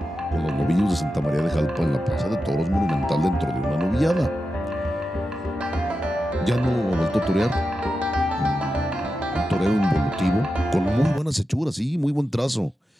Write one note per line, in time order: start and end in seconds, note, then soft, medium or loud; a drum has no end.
0.00 0.88 F2 medium
0.00 0.17 F5 medium
0.00 bodhran medium
0.16 0.29 G5 medium
0.16 bodhran medium
0.30 0.59 A3 soft
0.30 0.59 C4 soft
0.30 0.60 F4 soft
0.30 0.43 F5 medium
0.30 bodhran medium
0.43 0.49 F5 medium
0.47 0.61 E5 medium
0.47 bodhran medium
0.60 0.90 A3 soft
0.60 0.90 C4 soft
0.60 0.90 F4 medium
0.60 0.77 F5 medium
0.60 bodhran medium
0.78 0.91 G5 medium
0.78 bodhran medium
0.90 2.08 F2 medium
0.90 1.21 F5 loud
0.90 bodhran medium
1.22 1.54 D5 medium
1.22 bodhran medium
1.39 bodhran medium
1.51 1.79 G3 soft
1.51 1.79 C4 soft
1.51 1.80 F4 medium
1.51 1.81 C5 medium
1.51 bodhran medium
1.69 bodhran medium
1.75 bodhran medium
1.81 2.10 G3 soft
1.81 2.11 C4 soft
1.81 2.11 F4 medium
1.81 2.15 C5 medium
1.81 bodhran medium
2.11 3.28 C2 medium
2.11 2.29 D5 medium
2.11 bodhran medium
2.29 2.41 D5 medium
2.42 2.58 E5 medium
2.42 bodhran medium
2.72 3.01 G3 soft
2.72 3.01 C4 soft
2.72 3.02 E4 soft
2.72 3.04 G5 medium
2.72 bodhran medium
2.89 bodhran medium
3.03 3.32 G3 medium
3.03 3.32 C4 soft
3.03 3.32 E4 medium
3.03 3.20 A#5 medium
3.03 bodhran medium
3.21 3.31 G5 medium
3.32 4.50 F2 medium
3.32 3.60 F5 loud
3.32 bodhran medium
3.62 3.90 D5 medium
3.62 bodhran loud
3.81 bodhran medium
3.92 4.22 A3 soft
3.92 4.22 C4 soft
3.92 4.23 F4 medium
3.92 4.20 C5 medium
3.92 bodhran medium
4.10 bodhran medium
4.17 bodhran medium
4.23 4.52 A3 soft
4.23 4.53 C4 soft
4.23 4.53 F4 medium
4.23 4.39 C5 medium
4.23 bodhran medium
4.40 4.54 E5 medium
4.52 5.71 G2 medium
4.52 5.30 D5 medium
4.52 bodhran medium
4.72 bodhran medium
4.85 bodhran medium
5.02 bodhran soft
5.14 5.42 A#3 soft
5.14 5.43 D4 soft
5.14 5.43 G4 medium
5.14 bodhran medium
5.32 bodhran medium
5.44 5.73 A#3 soft
5.44 5.73 D4 medium
5.44 5.73 G4 medium
5.44 bodhran medium
5.61 5.73 G4 medium
5.61 5.75 G5 medium
5.61 bodhran medium
5.73 6.91 F2 medium
5.73 5.90 F4 medium
5.73 5.93 F5 loud
5.73 bodhran medium
5.90 6.02 E4 medium
5.90 6.05 E5 medium
6.02 6.31 D4 medium
6.02 6.34 D5 medium
6.02 bodhran medium
6.32 6.62 A3 soft
6.32 6.61 C4 medium
6.32 6.62 F4 soft
6.32 6.62 G4 medium
6.32 6.61 C5 medium
6.32 bodhran medium
6.52 bodhran medium
6.58 bodhran medium
6.62 6.93 A3 medium
6.62 6.92 C4 medium
6.62 6.93 F4 soft
6.62 6.93 G4 medium
6.62 6.91 C5 medium
6.62 bodhran medium
6.93 8.11 G2 medium
6.93 7.09 D4 medium
6.93 7.10 D5 loud
6.93 bodhran medium
7.10 7.22 D4 medium
7.10 7.25 D5 loud
7.22 7.39 E4 medium
7.22 7.40 E5 medium
7.22 bodhran medium
7.38 7.53 F4 medium
7.38 7.53 F5 medium
7.38 bodhran medium
7.51 7.83 A#3 medium
7.51 7.83 D4 soft
7.51 7.81 G4 medium
7.51 7.84 G4 medium
7.51 7.80 G5 loud
7.55 bodhran medium
7.72 bodhran medium
7.79 8.00 A#4 medium
7.79 7.97 A#5 loud
7.79 bodhran medium
7.84 8.14 A#3 medium
7.84 8.14 D4 soft
7.84 8.14 G4 medium
7.84 bodhran medium
7.98 8.12 G4 medium
7.98 8.11 G5 medium
8.12 9.32 C3 medium
8.12 8.30 G4 medium
8.12 8.30 G5 loud
8.12 bodhran medium
8.29 8.44 A4 medium
8.29 8.40 A5 loud
8.41 8.58 G5 medium
8.45 8.63 G4 medium
8.45 bodhran medium
8.59 8.74 E4 medium
8.59 8.74 E5 medium
8.63 bodhran medium
8.73 9.04 C4 medium
8.73 8.91 D4 medium
8.73 9.05 D4 soft
8.73 9.05 E4 soft
8.73 8.92 D5 medium
8.73 bodhran medium
8.90 9.06 F4 medium
8.90 9.05 F5 medium
8.90 bodhran medium
8.99 bodhran medium
9.03 9.35 C4 medium
9.03 9.35 D4 soft
9.03 9.21 E4 medium
9.03 9.35 E4 medium
9.03 9.19 E5 medium
9.03 bodhran medium
9.20 9.36 G4 medium
9.20 9.34 G5 medium
9.32 9.52 F4 medium
9.32 9.49 F5 loud
9.32 bodhran medium
9.36 10.53 F2 medium
9.50 9.65 F4 medium
9.50 9.62 F5 medium
9.50 bodhran medium
9.63 9.82 F4 medium
9.63 9.80 F5 medium
9.63 bodhran medium
9.79 9.93 G5 medium
9.79 bodhran medium
9.84 9.96 G4 medium
9.94 10.25 A3 soft
9.94 10.26 C4 soft
9.94 10.12 F4 medium
9.94 10.26 F4 medium
9.94 10.14 F5 medium
9.94 bodhran medium
10.12 10.25 E4 medium
10.12 10.24 E5 medium
10.12 bodhran medium
10.20 bodhran medium
10.25 10.56 A3 soft
10.25 10.56 C4 soft
10.25 10.54 F4 medium
10.25 10.57 F4 medium
10.25 10.41 F5 medium
10.25 bodhran medium
10.42 10.57 G5 medium
10.42 bodhran medium
10.55 11.18 F2 medium
10.55 10.87 F4 medium
10.55 10.86 F5 loud
10.55 bodhran medium
10.84 11.04 D4 medium
10.84 11.14 D5 medium
10.84 bodhran medium
11.05 11.18 D4 medium
11.05 bodhran medium
11.15 11.18 C5 medium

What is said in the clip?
con los novillos de Santa María de Jalpa en la Plaza de Toros Monumental dentro de una novillada. Ya no ha vuelto a torear. Mm, un torero involutivo, con muy buenas hechuras, sí, muy buen trazo,